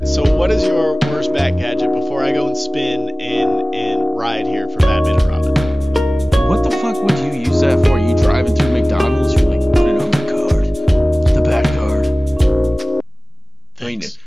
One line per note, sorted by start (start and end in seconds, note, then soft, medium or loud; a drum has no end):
0.00 0.21 C#2 medium
0.00 0.22 C#4 medium
0.00 0.22 D#4 medium
0.00 0.30 F#4 medium
0.00 0.25 A#4 medium
0.00 0.26 D#5 medium
0.22 0.60 A#1 medium
0.22 1.21 C#4 medium
0.22 1.21 D#4 medium
0.22 0.33 F4 medium
0.22 1.23 A#4 medium
0.22 kick medium
0.22 closed hi-hat medium
0.26 1.23 D#5 medium
0.30 1.25 F#4 medium
0.64 shaker medium
1.01 snare loud
1.01 closed hi-hat medium
1.38 1.61 F2 medium
1.38 shaker soft
1.75 2.73 C#4 medium
1.75 2.74 D#4 medium
1.75 2.75 F#4 medium
1.75 2.75 A#4 medium
1.80 2.76 F#5 medium
3.28 4.26 C#4 medium
3.28 4.27 D#4 medium
3.28 4.27 F#4 medium
3.32 4.28 A#4 medium
3.32 3.39 F5 medium
3.39 4.31 F#5 medium
4.79 5.45 D#2 loud
4.79 5.77 C#4 medium
4.79 5.78 D#4 medium
4.79 5.79 F#4 medium
4.79 5.79 A#4 medium
4.79 5.53 C#5 medium
4.79 kick loud
4.79 closed hi-hat medium
4.79 shaker medium
4.84 5.80 D#5 medium
5.04 shaker medium
5.18 kick medium
5.18 closed hi-hat soft
5.18 shaker soft
5.43 6.28 C#2 medium
5.43 shaker soft
5.56 snare loud
5.56 closed hi-hat medium
5.56 shaker medium
5.81 shaker soft
5.95 6.17 A#4 medium
5.95 shaker soft
6.20 shaker soft
6.31 6.68 A#1 medium
6.31 7.29 C#4 medium
6.31 7.29 D#4 medium
6.31 7.30 F#4 medium
6.31 7.31 A#4 medium
6.31 6.67 C#5 medium
6.31 kick medium
6.31 closed hi-hat medium
6.31 shaker medium
6.35 7.31 F5 medium
6.57 shaker soft
6.71 7.30 F#4 medium
6.71 shaker soft
6.71 shaker medium
6.94 shaker medium
7.09 snare loud
7.09 closed hi-hat medium
7.09 shaker medium
7.32 shaker soft
7.44 8.43 F2 medium
7.44 8.69 C4 loud
7.44 8.70 D#4 medium
7.44 8.71 F4 medium
7.44 shaker soft
7.49 8.71 G#4 medium
7.49 8.72 D#5 loud
7.70 shaker medium
7.83 8.95 G#4 medium
7.83 kick loud
7.83 closed hi-hat medium
7.83 shaker medium
8.08 shaker soft
8.22 kick medium
8.22 closed hi-hat soft
8.22 shaker soft
8.47 9.32 D2 loud
8.47 shaker medium
8.60 snare loud
8.60 closed hi-hat medium
8.60 shaker medium
8.84 shaker soft
8.99 9.33 G4 medium
8.99 shaker soft
9.23 shaker soft
9.34 9.72 C2 loud
9.34 10.33 C4 medium
9.34 10.33 D#4 medium
9.34 10.34 F4 medium
9.34 10.34 G#4 medium
9.34 kick medium
9.34 closed hi-hat medium
9.34 shaker medium
9.39 9.46 D5 medium
9.45 10.38 D#5 medium
9.61 shaker soft
9.74 9.97 F4 medium
9.74 kick medium
9.74 shaker soft
9.74 shaker medium
9.99 snare soft
9.99 shaker medium
10.13 snare loud
10.13 closed hi-hat medium
10.13 shaker medium
10.37 shaker soft
10.49 10.74 G#1 medium
10.49 kick medium
10.49 shaker soft
10.75 shaker soft
10.87 11.52 D#2 loud
10.87 11.85 C#4 medium
10.87 11.85 D#4 medium
10.87 11.86 F#4 medium
10.87 11.87 A#4 medium
10.87 kick loud
10.87 closed hi-hat medium
10.87 shaker medium
10.91 11.87 D#5 loud
11.13 shaker soft
11.26 kick medium
11.26 closed hi-hat soft
11.26 shaker soft
11.51 12.36 C#2 medium
11.51 shaker medium
11.65 snare loud
11.65 closed hi-hat medium
11.65 shaker medium
11.89 shaker soft
12.03 shaker soft
12.27 shaker soft
12.37 13.01 C#4 loud
12.37 13.01 D#4 medium
12.37 13.01 F#4 medium
12.37 13.01 A#4 medium
12.37 kick medium
12.37 shaker medium
12.41 12.76 A#1 medium
12.41 13.01 C5 medium
12.41 closed hi-hat medium
12.64 shaker soft
12.78 shaker soft